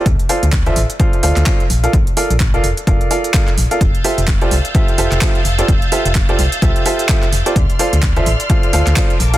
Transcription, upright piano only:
X:1
M:4/4
L:1/16
Q:"Swing 16ths" 1/4=128
K:Dm
V:1 name="Upright piano"
z2 [FAcdf] z2 [FAcde] z2 [FAcdf]2 [FAcdf]2 [FAcdf] z2 [FABdf] | z2 [FABdf] z2 [FABdf] z2 [FABdf]2 [FABdf]2 [FABf] z2 [FABdf] | z2 [FGAce] z2 [FGAcd] z2 [FGAce]2 [FGAce]2 [FAc] z2 [FGAcd] | z2 [FGAce] z2 [FGAcd] z2 [FGAce]2 [FGAce]2 [FGAce] z2 [FGAcd] |
z2 [FAcdf] z2 [FAcde] z2 [FAcdf]2 [FAcdf]2 [FAcdf] z2 [FABdf] |]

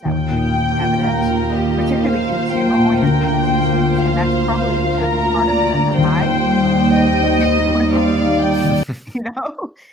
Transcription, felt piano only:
X:1
M:3/4
L:1/16
Q:1/4=61
K:Eb
V:1 name="Felt piano"
E,, B,, B, F f F f F f F B, B,, | D,, D, B, F f F f F f F B, D, | E,, E, G, E c E c E c E G, E, |]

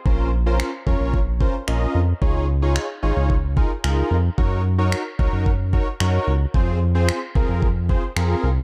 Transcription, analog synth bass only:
X:1
M:4/4
L:1/16
Q:1/4=111
K:Bbm
V:1 name="Analog synth bass" clef=bass
B,,,6 F,, B,,,4- B,,, B,,,2 F,,2 | D,,6 A,,, D,,4- D,, D,,2 F,,2 | G,,6 D,, G,,4- G,, G,,2 D,,2 | F,,6 C,, F,,4- F,, F,,2 C,,2 |]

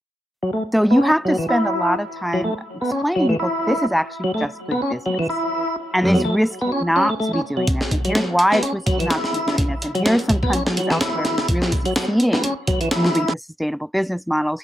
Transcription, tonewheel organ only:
X:1
M:4/4
L:1/16
Q:"Swing 16ths" 1/4=126
K:F#m
V:1 name="Tonewheel organ"
z3 F, A, z2 B, C z F, E, E4 | z3 F, A, z2 B, C z F, E, E4 | z3 F, A, z2 B, C z F, E, E4 | z3 F, A, z2 B, C z C A, A, C z F, |
z3 F, F, z2 B, C z F, E, E4 | z3 F, F, z2 B, C z F, E, E4 | z3 F, F, z2 B, C z F, E, E4 |]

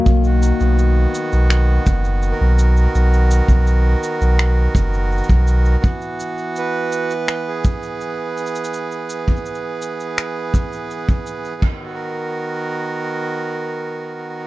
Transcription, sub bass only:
X:1
M:4/4
L:1/16
Q:1/4=83
K:B
V:1 name="Sub bass" clef=bass
B,,,3 B,,,3 z B,,,3 F,,,3 B,,,3 | B,,,3 B,,,3 z B,,,3 F,,,3 B,,,3 | z16 | z16 |
z16 |]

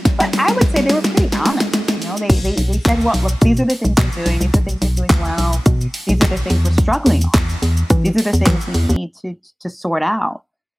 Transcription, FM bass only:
X:1
M:4/4
L:1/16
Q:1/4=107
K:Bm
V:1 name="FM bass" clef=bass
z16 | B,,,2 B,,,2 D,,2 B,,,2 B,,2 z B,,, B,, z B,,, =C,, | B,,,2 B,,,2 D,,2 B,,,2 B,,2 z B,,, B,,,2 E,,2- | E,,2 E,,2 E,,2 E,,2 E,2 z E,, E, z E,, ^D,, |]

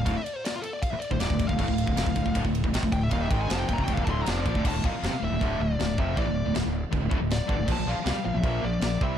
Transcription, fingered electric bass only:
X:1
M:4/4
L:1/16
Q:1/4=157
K:Dm
V:1 name="Fingered electric bass" clef=bass
D,,, z8 z2 D,,, _E,,, D,,, D,,, D,,, | D,,, D,,,2 D,,, F,,, D,,, D,,, D,,, D,,, D,,,2 D,,, ^G,,, D,,, D,,,2 | _E,,,2 ^G,,,2 F,,,2 E,,, F,,, D,,, E,,, D,,,2 F,,,2 B,,, D,,, | D,,, D,,, _E,,, z F,,, z D,,, D,,, D,,,2 D,,,2 D,,,2 F,,,2 |
A,,, D,,,2 D,,, D,,, D,,,2 z D,,, D,,, D,,, D,,,2 z G,,, D,,, | B,,, B,,, B,,, z C,, z B,,, B,,, B,,,2 B,,,2 B,,,2 C,,2 |]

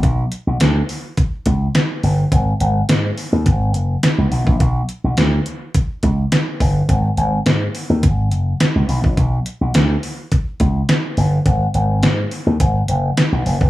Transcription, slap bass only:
X:1
M:4/4
L:1/16
Q:1/4=105
K:B
V:1 name="Slap bass" clef=bass
B,,,2 z B,,, =D,,2 z4 C,,2 z2 =G,,,2 | G,,,2 G,,,2 G,,2 z D,, G,,,2 F,,,2 z C,, B,,, A,,, | B,,,2 z B,,, =D,,2 z4 C,,2 z2 =G,,,2 | G,,,2 G,,,2 G,,2 z D,, G,,,2 F,,,2 z C,, B,,, A,,, |
B,,,2 z B,,, =D,,2 z4 C,,2 z2 =G,,,2 | G,,,2 G,,,2 G,,2 z D,, G,,,2 F,,,2 z B,,, F,,, =G,,, |]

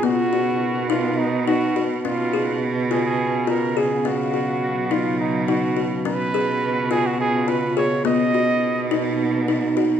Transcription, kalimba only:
X:1
M:7/8
L:1/8
Q:1/4=105
K:Blyd
V:1 name="Kalimba"
B, F2 D2 D F | C G2 E2 E G | C F2 D2 D F | C G2 E2 E G |
B, F2 D2 D F |]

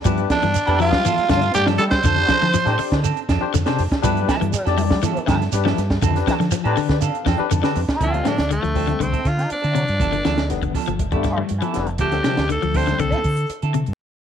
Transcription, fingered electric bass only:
X:1
M:4/4
L:1/16
Q:1/4=121
K:Ddor
V:1 name="Fingered electric bass" clef=bass
G,,2 z G,, z F,,2 G, z2 G,,2 G,,2 G,2 | F,,2 z F, z A,, z D,2 z F,, z F,, z F,, z | G,,2 z G,, z F,,2 G, z2 G,,2 G,,2 G,,2 | F,,2 z F, z A,, z D,2 z F,, z F,, z F,, z |
D,,2 z D,,2 D,,3 C,, z D,2 z D,2 G,, | G,,,2 D,,2 F,,,2 z G,,,2 G,,3 G,, z F,,,2 | D,,2 z D,,2 D,,3 C,, z D,2 z D,2 G,, |]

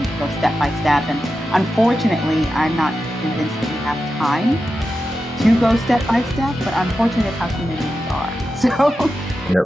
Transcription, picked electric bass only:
X:1
M:4/4
L:1/8
Q:1/4=100
K:Em
V:1 name="Picked electric bass" clef=bass
A,,, A,,, A,,, E,, A,,, A,,, A,,, A,,, | B,,,2 B,,, A,, D,, D,, C, D,, | E,,,2 G,,, C,, E,,, E,,, D,, B,,, | G,,, E,,, E,,, F,,, E,,, z G,,, B,,, |]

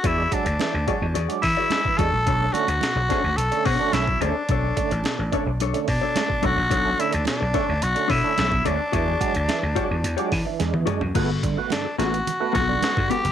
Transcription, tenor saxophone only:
X:1
M:4/4
L:1/16
Q:1/4=108
K:Bdor
V:1 name="Tenor saxophone"
E2 D6 z2 E4 A2- | A2 F6 A2 F2 E2 D2- | D8 z2 D4 F2- | F2 E D D4 F2 E4 D2- |
D12 z4 | z4 D2 F4 F4 =G2 |]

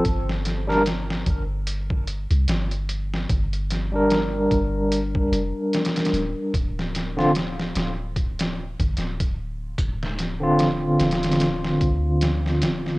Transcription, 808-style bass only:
X:1
M:4/4
L:1/16
Q:"Swing 16ths" 1/4=74
K:Gm
V:1 name="808-style bass" clef=bass
G,,,6 G,,,4- G,,, C,, G,,,4 | G,,,6 G,,,4 F,,, z3 D,,, z | D,,,6 D,,,4- D,,, G,,, D,,,4 | D,,,6 D,,,4 D,,4 D,,,2 |]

